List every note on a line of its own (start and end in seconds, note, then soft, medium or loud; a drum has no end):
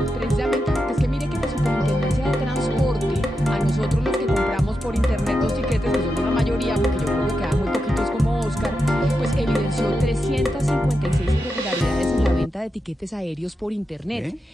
0.00 0.27 F1 medium
0.00 0.72 C4 medium
0.00 0.72 D#4 medium
0.00 4.58 F4 medium
0.00 0.72 G#4 medium
0.00 0.05 G#4 medium
0.00 0.76 D#5 medium
0.00 0.72 G5 medium
0.08 0.17 G#4 medium
0.08 closed hi-hat medium
0.22 cross-stick medium
0.30 0.41 F1 loud
0.30 0.76 G#4 medium
0.30 kick loud
0.30 closed hi-hat loud
0.45 0.53 C4 loud
0.45 0.53 D#4 medium
0.45 0.53 F4 medium
0.45 0.53 G#4 medium
0.45 0.53 F5 loud
0.53 cross-stick loud
0.53 closed hi-hat medium
0.67 0.74 C4 loud
0.67 0.74 D#4 medium
0.67 0.74 F4 medium
0.67 0.74 G#4 medium
0.67 0.74 D#5 loud
0.67 kick loud
0.75 4.55 A#3 medium
0.75 4.55 D4 medium
0.75 0.90 D4 loud
0.75 4.55 F4 medium
0.75 0.90 F4 medium
0.75 0.90 G4 medium
0.75 0.90 A#4 medium
0.75 0.90 F5 loud
0.75 4.55 A5 medium
0.75 closed hi-hat loud
0.90 5.87 A#3 medium
0.90 4.59 G5 medium
0.90 cross-stick soft
0.98 1.30 G1 loud
0.98 kick loud
0.98 closed hi-hat medium
1.21 closed hi-hat loud
1.35 1.51 D1 loud
1.35 closed hi-hat medium
1.43 cross-stick loud
1.43 closed hi-hat medium
1.58 1.73 G1 medium
1.58 closed hi-hat medium
1.66 1.80 D4 medium
1.66 1.80 F4 medium
1.66 1.80 G4 medium
1.66 1.80 A#4 medium
1.66 1.80 F5 loud
1.66 closed hi-hat loud
1.80 2.20 G1 medium
1.80 1.87 D5 medium
1.88 1.98 C5 medium
1.88 closed hi-hat medium
2.03 2.08 C5 medium
2.03 cross-stick medium
2.11 kick loud
2.11 closed hi-hat loud
2.25 2.75 G1 medium
2.25 2.34 D4 medium
2.25 2.34 F4 medium
2.25 2.34 G4 medium
2.25 2.31 G4 medium
2.25 2.34 A#4 medium
2.25 2.34 F5 loud
2.33 2.43 G4 medium
2.33 cross-stick loud
2.33 closed hi-hat medium
2.56 3.44 D4 medium
2.56 3.44 F4 medium
2.56 3.44 G4 medium
2.56 3.44 A#4 medium
2.56 2.68 C5 medium
2.56 3.44 F5 medium
2.56 closed hi-hat loud
2.71 2.89 A#4 medium
2.71 cross-stick soft
2.78 3.10 G1 medium
2.78 kick loud
2.78 closed hi-hat medium
3.01 3.11 G4 medium
3.01 closed hi-hat loud
3.16 3.31 D1 loud
3.16 3.21 G4 medium
3.16 kick medium
3.16 closed hi-hat medium
3.24 cross-stick loud
3.24 closed hi-hat medium
3.38 3.54 G1 loud
3.38 closed hi-hat medium
3.46 3.61 D4 medium
3.46 3.61 F4 medium
3.46 3.61 G4 medium
3.46 3.61 A#4 medium
3.46 3.61 F5 medium
3.46 closed hi-hat loud
3.61 3.88 G1 medium
3.61 closed hi-hat medium
3.69 closed hi-hat medium
3.83 cross-stick medium
3.91 4.02 G1 medium
3.91 kick loud
3.91 closed hi-hat loud
4.06 4.14 D4 medium
4.06 4.14 F4 medium
4.06 4.14 G4 medium
4.06 4.12 G4 medium
4.06 4.14 A#4 medium
4.06 4.14 G5 loud
4.06 cross-stick medium
4.14 4.26 G4 medium
4.14 cross-stick loud
4.14 closed hi-hat medium
4.28 4.35 D4 medium
4.28 4.35 F4 medium
4.28 4.34 G4 medium
4.28 4.35 G4 medium
4.28 4.35 A#4 medium
4.28 4.35 F5 loud
4.28 kick loud
4.36 4.51 D4 medium
4.36 4.51 F4 medium
4.36 4.51 G4 medium
4.36 4.46 G4 medium
4.36 4.51 A#4 medium
4.36 4.51 F5 loud
4.36 closed hi-hat loud
4.51 cross-stick soft
4.59 4.90 F1 medium
4.59 7.94 C4 medium
4.59 7.94 D#4 medium
4.59 11.36 F4 medium
4.59 7.94 G#4 medium
4.59 7.94 G5 medium
4.59 kick loud
4.59 closed hi-hat medium
4.81 closed hi-hat loud
4.89 7.97 D#5 medium
4.96 5.12 C2 loud
4.96 closed hi-hat medium
5.04 cross-stick loud
5.04 closed hi-hat medium
5.18 5.34 F1 loud
5.18 closed hi-hat medium
5.26 5.41 C4 loud
5.26 5.41 D#4 medium
5.26 5.41 F4 medium
5.26 5.41 G#4 medium
5.26 5.41 D#5 loud
5.26 closed hi-hat loud
5.41 5.81 F1 medium
5.41 5.48 D#5 medium
5.49 5.58 C5 medium
5.49 closed hi-hat medium
5.63 5.69 C5 medium
5.63 cross-stick medium
5.72 kick loud
5.72 closed hi-hat loud
5.86 6.36 F1 medium
5.86 5.95 C4 medium
5.86 5.95 D#4 medium
5.86 5.95 F4 medium
5.86 5.91 G#4 medium
5.86 5.95 G#4 medium
5.86 5.95 D#5 medium
5.94 6.03 G#4 medium
5.94 cross-stick loud
5.94 closed hi-hat medium
6.17 7.05 C4 medium
6.17 7.05 D#4 medium
6.17 7.05 F4 medium
6.17 7.05 G#4 medium
6.17 7.05 D#5 medium
6.17 closed hi-hat loud
6.31 cross-stick soft
6.39 6.71 F1 loud
6.39 kick loud
6.39 closed hi-hat medium
6.62 closed hi-hat loud
6.76 6.92 C2 loud
6.76 6.95 G#4 medium
6.76 kick medium
6.76 closed hi-hat medium
6.84 cross-stick loud
6.84 closed hi-hat medium
6.99 7.15 F1 medium
6.99 closed hi-hat medium
7.07 7.22 C4 medium
7.07 7.22 D#4 medium
7.07 7.22 F4 medium
7.07 7.22 G#4 medium
7.07 7.22 D#5 medium
7.07 closed hi-hat loud
7.21 7.49 F1 medium
7.21 7.27 G#4 medium
7.29 7.39 G#4 medium
7.29 closed hi-hat medium
7.44 cross-stick medium
7.52 7.63 F1 loud
7.52 7.97 G#4 medium
7.52 kick loud
7.52 closed hi-hat loud
7.67 7.75 C4 medium
7.67 7.75 D#4 medium
7.67 7.75 F4 medium
7.67 7.75 G#4 medium
7.67 7.75 F5 loud
7.75 cross-stick loud
7.75 closed hi-hat medium
7.89 7.96 C4 loud
7.89 7.96 D#4 medium
7.89 7.96 F4 medium
7.89 7.96 G#4 medium
7.89 7.96 D#5 loud
7.89 kick loud
7.97 11.32 A#3 medium
7.97 11.32 D4 medium
7.97 8.12 D4 loud
7.97 11.32 F4 medium
7.97 8.12 F4 medium
7.97 8.12 G4 medium
7.97 8.12 A#4 medium
7.97 8.12 F5 loud
7.97 11.32 A5 medium
7.97 closed hi-hat loud
8.12 cross-stick soft
8.18 8.51 G1 loud
8.18 11.36 A#3 loud
8.18 kick loud
8.18 closed hi-hat medium
8.42 closed hi-hat loud
8.57 8.73 D1 loud
8.57 11.36 G5 medium
8.57 closed hi-hat medium
8.65 cross-stick loud
8.65 closed hi-hat medium
8.79 8.95 G1 loud
8.79 closed hi-hat medium
8.88 9.02 D4 loud
8.88 9.02 F4 medium
8.88 9.02 G4 medium
8.88 9.02 A#4 medium
8.88 9.02 F5 loud
8.88 closed hi-hat loud
9.02 9.42 G1 medium
9.02 9.09 D5 medium
9.10 9.19 C5 medium
9.10 closed hi-hat medium
9.24 9.30 C5 medium
9.24 cross-stick medium
9.33 kick loud
9.33 closed hi-hat loud
9.47 9.97 G1 medium
9.47 9.56 D4 medium
9.47 9.56 F4 medium
9.47 9.56 G4 medium
9.47 9.52 G4 medium
9.47 9.56 A#4 medium
9.47 9.56 F5 loud
9.55 9.65 G4 medium
9.55 cross-stick loud
9.55 closed hi-hat medium
9.78 10.66 D4 medium
9.78 10.66 F4 medium
9.78 10.66 G4 medium
9.78 10.66 A#4 medium
9.78 9.89 C5 medium
9.78 10.66 F5 medium
9.78 closed hi-hat loud
9.92 10.11 A#4 medium
9.92 cross-stick soft
10.00 10.32 G1 medium
10.00 kick loud
10.00 closed hi-hat medium
10.23 10.32 G4 medium
10.23 closed hi-hat loud
10.37 10.53 D1 loud
10.37 10.43 G4 medium
10.37 kick medium
10.37 closed hi-hat medium
10.45 cross-stick loud
10.45 closed hi-hat medium
10.60 10.76 G1 loud
10.60 closed hi-hat medium
10.68 10.83 D4 medium
10.68 10.83 F4 medium
10.68 10.83 G4 medium
10.68 10.83 A#4 medium
10.68 10.83 F5 medium
10.68 closed hi-hat loud
10.82 11.15 G1 medium
10.91 closed hi-hat medium
10.91 reverse cymbal medium
11.05 cross-stick medium
11.13 11.24 F1 loud
11.13 kick loud
11.13 closed hi-hat loud
11.28 11.36 D2 loud
11.28 11.34 G4 medium
11.28 cross-stick medium
11.50 cross-stick medium
11.58 cross-stick medium
11.73 cross-stick medium
11.81 12.12 F1 medium
11.81 12.45 C4 loud
11.81 12.47 C4 medium
11.81 12.47 D#4 medium
11.81 12.45 D#4 medium
11.81 12.45 F4 loud
11.81 12.45 G#4 medium
11.81 12.47 G#4 medium
11.81 12.45 D#5 loud
11.81 12.47 G5 medium
11.81 kick loud
11.81 closed hi-hat medium
11.81 crash loud
12.03 closed hi-hat loud
12.18 12.33 C2 loud
12.18 closed hi-hat soft
12.26 cross-stick loud
12.40 12.47 F1 loud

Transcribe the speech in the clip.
Precisamente porque es que mire que la Superintendencia de Transporte, a nosotros los que compramos por internet los tiquetes, que somos la mayoría, porque yo creo que quedan muy poquitos como Oscar, pues evidenció 356 irregularidades en la venta de tiquetes aéreos por internet.